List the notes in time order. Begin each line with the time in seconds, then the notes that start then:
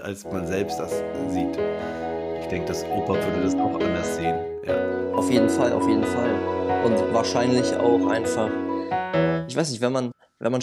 0.24 E2 D#4 F#4 G#4
0.47 G#4
0.69 F#5
0.91 G#3 B4
1.14 C#4
1.35 E4 F#5
1.58 G#3 G#4
1.80 B3
2.02 G#4 F#5
2.47 F#4
2.69 G#4
2.90 F#5
3.13 G#3 B4
3.36 C#4
3.58 E4 F#5
3.80 G#3 G#4
4.03 B3
4.25 G#4 F#5
4.69 F#2 B3 E4 F#4 B4 C#5
4.92 B4
5.14 C#4 B5
5.36 B3 E4 C#5
5.58 C#4
5.80 E4 B5
6.02 B3 B4
6.25 C#4 E4
6.47 B4 B5
6.69 F#3 F#5
6.91 B3 F#4 C#5
7.14 B4
7.36 C#4 B5
7.58 B3 E4 C#5
7.80 C#4
8.02 E4 B5
8.24 B3 B4
8.46 C#4 E4
8.69 B4 B5
8.91 F#3 F#5
9.13 E2 E3 E4 C#5